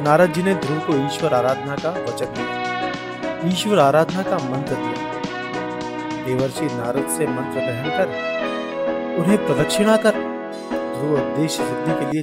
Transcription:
Already playing: picked electric bass G#1, upright piano G#2 D#4 G#4 B4
0.04 violin section D#4, closed hi-hat, shaker
0.22 shaker
0.34 picked electric bass G#1, closed hi-hat, floor tom
0.50 upright piano D#4 G#4 B4, shaker
0.62 picked electric bass G#1, violin section F#4, kick, snare, closed hi-hat, shaker
0.80 shaker
0.91 picked electric bass G#1, upright piano D#4 G#4 B4, violin section G#4, closed hi-hat, floor tom, shaker
1.08 shaker
1.19 picked electric bass G#1, kick, closed hi-hat, shaker
1.36 shaker
1.49 picked electric bass G#1, closed hi-hat, floor tom
1.66 shaker
1.78 picked electric bass G#1, kick, snare, closed hi-hat, shaker
1.94 upright piano D#4 G#4 C#5, shaker
2.07 picked electric bass G#1, closed hi-hat
2.23 floor tom, shaker
2.36 picked electric bass B1, upright piano B2 D#4 F#4 B4, analog synth pad D#3 F#3 B3 F#4, violin section F#4, kick, closed hi-hat, shaker
2.53 shaker
2.65 picked electric bass B1, closed hi-hat
2.80 upright piano D#4 F#4 C#5, shaker
2.94 picked electric bass B1, kick, snare, closed hi-hat, shaker
3.11 shaker
3.21 picked electric bass B1, upright piano D#4 F#4 C#5, violin section E4, closed hi-hat, floor tom, shaker
3.40 shaker
3.51 picked electric bass B1, violin section D#4, kick, closed hi-hat, shaker
3.69 shaker
3.80 picked electric bass B1, closed hi-hat, floor tom
3.90 violin section D#4
3.99 violin section C#4, shaker
4.09 picked electric bass B1, kick, snare, closed hi-hat, shaker
4.24 upright piano D#4 F#4 C#5, shaker
4.37 picked electric bass B1, closed hi-hat
4.54 floor tom, shaker
4.67 picked electric bass B1, upright piano B2 D#4 F#4 B4, violin section D#4, kick, closed hi-hat, shaker
4.83 shaker
4.94 picked electric bass B1, closed hi-hat, floor tom, shaker
5.11 upright piano D#4 F#4 B4, shaker
5.24 picked electric bass B1, violin section F#4, kick, snare, closed hi-hat, shaker
5.42 shaker
5.52 picked electric bass B1, upright piano D#4 F#4 B4, violin section D#4, closed hi-hat, floor tom, shaker
5.70 shaker
5.81 picked electric bass B1, kick, closed hi-hat, shaker
5.98 shaker
6.10 picked electric bass B1, closed hi-hat, floor tom, shaker
6.28 shaker
6.38 picked electric bass B1, kick, snare, closed hi-hat, shaker
6.55 upright piano D#4 F#4 B4, shaker
6.68 picked electric bass B1, closed hi-hat, shaker
6.85 floor tom, shaker
6.96 upright piano E3 B3 E4 G#4 B4, analog synth pad E3 G#3 B3 G#4
7.26 upright piano B3 E4 G#4 B4
7.56 violin section E5
7.84 upright piano B3 E4 G#4 B4, violin section F#5
8.14 violin section E5
8.41 upright piano B3 E4 G#4 C#5, violin section D#5
8.72 violin section C#5
8.86 upright piano B3 E4 G#4 C#5
9.28 upright piano E3 B3 E4 G#4 C#5, analog synth pad F#4, violin section B4
9.56 upright piano B3 E4 G#4 B4, violin section E5
10.13 upright piano B3 E4 G#4 C#5
10.71 upright piano B3 E4 G#4 C#5
11.16 upright piano B3 E4 G#4 C#5
11.57 analog synth pad D#3 F#3, upright piano D#3 B3 D#4 F#4 B4
11.87 upright piano B3 D#4 F#4 C#5

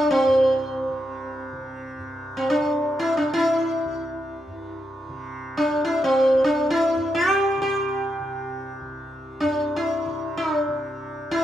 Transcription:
Already playing: tanpura C2 G2 C3, sitar D4
0.11 sitar C4
0.26 tanpura G2
0.88 tanpura C3
1.52 tanpura C3
1.98 tanpura G2
2.37 sitar C4
2.50 sitar D4
2.61 tanpura C3
2.99 sitar E4
3.17 sitar D4
3.22 tanpura C3
3.34 sitar E4
3.84 tanpura C2
4.47 tanpura G2
5.09 tanpura C3
5.57 sitar D4
5.71 tanpura C3
5.85 sitar E4
6.04 sitar C4
6.33 tanpura C2
6.44 sitar D4
6.70 sitar E4
6.96 tanpura G2
7.15 sitar G4
7.57 tanpura C3
7.62 sitar G4
8.20 tanpura C3
8.80 tanpura C2
9.40 tanpura G2, sitar D4
9.76 sitar E4
10.05 tanpura C3
10.37 sitar D#4
10.52 sitar D4
10.68 tanpura C3
11.29 tanpura C2, sitar E4

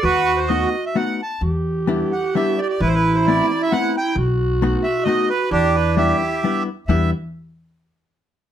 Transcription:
0.03 upright bass D#2, clarinet F#4, accordion F#4 B4
0.37 accordion C5
0.48 hollow-body jazz guitar A3 B3 D#4, accordion D#5
0.52 hollow-body jazz guitar F#4
0.86 accordion E5
0.95 hollow-body jazz guitar A3 B3 D#4 F#4, accordion F#5
1.22 accordion A5
1.41 upright bass E2, clarinet G4
1.87 hollow-body jazz guitar G3 B3 D4 E4
2.12 accordion F#5
2.35 hollow-body jazz guitar G3 B3 D4 E4, accordion E5
2.58 accordion D5
2.69 accordion D5
2.81 upright bass A1, clarinet E4, accordion E4 B4
2.87 accordion C5
2.95 accordion B4
3.15 accordion C5
3.27 hollow-body jazz guitar A3 B3 C4 E4, accordion D5
3.63 accordion E5
3.72 hollow-body jazz guitar A3 B3 C4 E4, accordion F#5
3.98 accordion G5
4.16 upright bass B1, clarinet F#4
4.62 hollow-body jazz guitar A3 B3 D#4 F#4
4.83 accordion E5
5.04 hollow-body jazz guitar A3, accordion D#5
5.08 hollow-body jazz guitar B3 D#4 F#4
5.30 accordion B4
5.51 upright bass E2, accordion D4 G4, clarinet E4
5.75 accordion B4
5.97 hollow-body jazz guitar G3 B3 D4 E4, accordion G4 E5
6.44 hollow-body jazz guitar G3 B3 D4 E4
6.87 upright bass E2, hollow-body jazz guitar G3 B3 D4 E4, clarinet G4, accordion E5

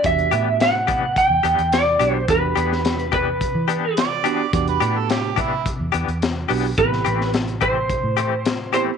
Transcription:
0.04 fingered electric bass E2, tine electric piano B3 D4 F#4 G4, electric slide guitar E5, kick, closed hi-hat
0.19 closed hi-hat
0.31 fingered electric bass A2, clean electric guitar E3 B3 D4 G4, closed hi-hat
0.60 electric slide guitar F#5, snare, closed hi-hat
0.87 clean electric guitar E3 B3 D4 G4, kick, closed hi-hat
1.16 electric slide guitar G5, kick, closed hi-hat
1.30 fingered electric bass E2
1.43 fingered electric bass E2, clean electric guitar E3 B3 D4 G4, closed hi-hat
1.59 fingered electric bass E2, closed hi-hat
1.72 electric slide guitar D5, snare, closed hi-hat
2.00 fingered electric bass B1, clean electric guitar E3 B3 D4 G4, tine electric piano B3 D4 F#4 G4, closed hi-hat
2.13 electric slide guitar C5
2.28 fingered electric bass E2, tine electric piano B3 D4 F#4 G4, electric slide guitar B4, kick, closed hi-hat
2.56 fingered electric bass E2, clean electric guitar E3 B3 D4 G4, closed hi-hat
2.72 snare
2.85 snare, closed hi-hat
2.99 closed hi-hat
3.12 clean electric guitar E3 B3 D4 G4, electric slide guitar B4, kick, closed hi-hat
3.41 kick, closed hi-hat
3.55 fingered electric bass E3
3.68 clean electric guitar E3 B3 D4 G4, closed hi-hat
3.97 harmonica D5, snare, closed hi-hat
4.24 clean electric guitar E3 B3 D4 G4, tine electric piano B3 D4 F#4 G4, closed hi-hat
4.53 fingered electric bass E2, tine electric piano B3 D4 F#4 G4, harmonica D5, kick, closed hi-hat
4.67 harmonica B4, closed hi-hat
4.80 fingered electric bass A2, clean electric guitar E3 B3 D4 G4, closed hi-hat
4.97 harmonica A4
5.10 harmonica G4, snare, closed hi-hat
5.36 clean electric guitar E3 B3 D4 G4, harmonica E4, kick, closed hi-hat
5.66 kick, closed hi-hat
5.80 fingered electric bass E2
5.92 fingered electric bass E2, clean electric guitar E3 B3 D4 G4, closed hi-hat
6.08 fingered electric bass E2, closed hi-hat
6.22 snare, closed hi-hat
6.49 fingered electric bass B1, clean electric guitar E3 B3 D4 G4, tine electric piano B3 D4 F#4 G4, open hi-hat
6.78 fingered electric bass A1, tine electric piano B3 C4 E4 G4, electric slide guitar B4, kick, closed hi-hat
6.93 snare
7.05 fingered electric bass A1, clean electric guitar E3 A3 C4 G4, closed hi-hat
7.21 snare
7.34 snare, closed hi-hat
7.48 closed hi-hat
7.61 clean electric guitar E3 A3 C4 G4, electric slide guitar C5, kick, closed hi-hat
7.89 kick, closed hi-hat
8.04 fingered electric bass A2
8.17 clean electric guitar E3 A3 C4 G4, closed hi-hat
8.45 snare, closed hi-hat
8.73 clean electric guitar E3 A3 C4 G4, tine electric piano B3 C4 E4 G4, electric slide guitar C5, closed hi-hat

